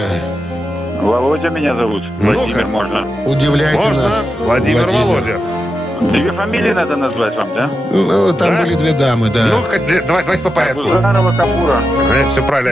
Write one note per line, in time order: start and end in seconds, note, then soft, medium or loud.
0.00 2.24 C5 soft
0.05 2.20 F2 medium
0.05 2.18 G#3 soft
0.05 2.19 C4 soft
0.05 2.19 F4 soft
0.10 2.20 F2 soft
0.10 0.16 C4 medium
0.10 2.20 F4 soft
0.10 2.25 G#4 soft
0.22 0.34 C#4 medium
0.50 0.65 C4 medium
0.63 0.91 C#4 medium
0.89 1.15 D#4 medium
1.16 1.29 C#4 medium
1.29 1.59 C4 medium
1.58 1.69 A#3 medium
1.69 1.82 C4 medium
2.20 3.26 A3 soft
2.20 2.29 A3 medium
2.20 3.27 D#4 soft
2.20 2.50 F4 medium
2.20 3.27 F4 soft
2.20 2.50 A4 medium
2.24 2.71 C2 medium
2.24 2.69 C2 soft
2.24 2.50 D#5 soft
2.37 2.43 A#3 medium
2.50 2.75 C4 medium
2.50 2.76 F4 soft
2.50 2.76 A4 soft
2.50 2.77 D#5 soft
2.76 3.25 C2 soft
2.76 3.22 C2 soft
2.76 2.82 D#4 medium
2.76 3.03 F4 soft
2.76 3.02 A4 soft
2.76 3.04 D#5 soft
2.90 3.17 F4 medium
3.03 3.30 F4 soft
3.03 3.30 A4 soft
3.03 3.31 D#5 soft
3.17 3.57 D#4 medium
3.26 4.33 A#3 soft
3.26 4.34 F4 soft
3.31 3.75 C#2 soft
3.31 3.78 C#2 medium
3.31 3.56 F4 soft
3.31 3.56 A#4 medium
3.31 3.58 F5 soft
3.57 3.71 C#4 medium
3.57 3.83 F4 soft
3.57 3.83 A#4 soft
3.57 3.83 F5 soft
3.72 3.86 F4 medium
3.84 4.31 C#2 medium
3.84 4.29 C#2 soft
3.84 4.13 D#4 medium
3.84 4.09 F4 medium
3.84 4.10 A#4 soft
3.84 4.11 F5 soft
4.11 4.25 C#4 medium
4.11 4.37 F4 soft
4.11 4.37 A#4 soft
4.11 4.38 F5 soft
4.26 4.32 C4 medium
4.34 5.40 A#3 soft
4.34 5.41 D#4 soft
4.34 5.42 F#4 soft
4.38 4.86 D#2 medium
4.38 4.83 D#2 soft
4.38 4.45 A#3 medium
4.38 4.63 F#4 medium
4.38 4.63 A#4 soft
4.38 4.64 D#5 medium
4.53 4.68 C#4 medium
4.64 4.94 D#4 medium
4.64 4.90 F#4 soft
4.64 4.91 A#4 soft
4.64 4.91 D#5 soft
4.91 5.39 D#2 medium
4.91 5.36 D#2 soft
4.91 5.06 F4 medium
4.91 5.18 F#4 medium
4.91 5.17 A#4 soft
4.91 5.18 D#5 soft
5.06 5.32 F#4 medium
5.18 5.45 F#4 medium
5.18 5.45 A#4 soft
5.18 5.45 D#5 soft
5.33 5.71 F4 medium
5.41 6.48 A3 soft
5.41 6.49 C4 soft
5.41 6.49 D#4 soft
5.41 5.71 F4 soft
5.45 5.93 F2 medium
5.45 5.90 F2 soft
5.45 5.70 A4 medium
5.45 5.72 D#5 soft
5.72 5.85 D#4 medium
5.72 5.98 F4 soft
5.72 5.98 A4 soft
5.72 5.99 D#5 soft
5.87 6.00 C#4 medium
5.99 6.44 F2 soft
5.99 6.47 F2 medium
5.99 6.28 C4 medium
5.99 6.23 F4 soft
5.99 6.25 A4 medium
5.99 6.26 D#5 medium
6.25 6.43 F3 medium
6.25 6.52 F4 soft
6.25 6.53 A4 soft
6.25 6.53 D#5 soft
6.41 6.55 F#3 medium
6.49 8.09 A#3 soft
6.49 8.10 C#4 soft
6.53 7.03 F#2 medium
6.53 7.03 F#2 soft
6.53 6.69 G#3 medium
6.53 7.03 F#4 medium
6.53 7.03 A#4 soft
6.53 7.03 C#5 soft
6.68 6.83 A#3 medium
6.81 7.09 C4 medium
7.06 7.57 A#2 soft
7.06 7.57 A#2 medium
7.06 7.23 C#4 medium
7.06 8.13 F#4 medium
7.06 8.13 A#4 medium
7.06 8.13 C#5 medium
7.22 7.48 D#4 medium
7.49 7.77 C#4 medium
7.60 8.11 C#3 medium
7.60 8.11 C#3 soft
7.75 8.02 C4 medium
8.02 8.17 A#3 medium
8.14 8.66 G#2 medium
8.14 8.66 G#2 soft
8.14 8.32 C#4 medium
8.14 8.69 F#4 medium
8.14 8.68 A#4 soft
8.14 8.69 C#5 medium
8.30 8.42 C4 medium
8.42 8.69 A#3 medium
8.65 9.20 C4 soft
8.65 10.82 F4 soft
8.65 9.22 F5 soft
8.69 9.20 F2 soft
8.69 9.21 F2 medium
8.69 9.05 A#3 medium
8.69 9.24 F4 medium
8.69 9.22 C5 soft
9.23 9.75 C#2 medium
9.23 9.75 C#2 soft
9.23 10.30 A3 medium
9.23 10.65 F4 medium
9.23 10.64 C5 medium
9.23 10.65 F5 medium
9.78 10.29 C2 soft
9.78 10.29 C2 medium
10.33 10.84 D#2 medium
10.33 10.84 D#2 soft
10.88 11.38 A#1 medium
10.88 11.38 A#2 medium
10.88 11.00 F3 medium
10.88 12.49 C#4 medium
10.88 10.96 F4 medium
10.88 10.96 F5 loud
11.15 11.27 F#3 medium
11.15 11.23 F#4 medium
11.15 11.41 F#5 medium
11.41 11.96 C2 medium
11.41 11.96 C3 medium
11.41 11.92 C3 medium
11.41 11.56 G#3 medium
11.41 11.82 C#4 soft
11.41 11.81 F4 medium
11.41 11.50 G#4 medium
11.41 11.69 G#5 loud
11.68 11.96 A#3 medium
11.68 11.95 A#4 medium
11.68 11.96 A#5 medium
11.95 12.49 C#2 medium
11.95 12.49 C#3 medium
11.95 12.46 C#3 medium
11.95 12.49 A#3 medium
11.95 12.09 C#4 medium
11.95 12.22 C#5 loud
11.95 12.22 C#6 medium
12.22 12.49 G#3 medium
12.22 12.49 G#4 medium
12.22 12.49 G#5 medium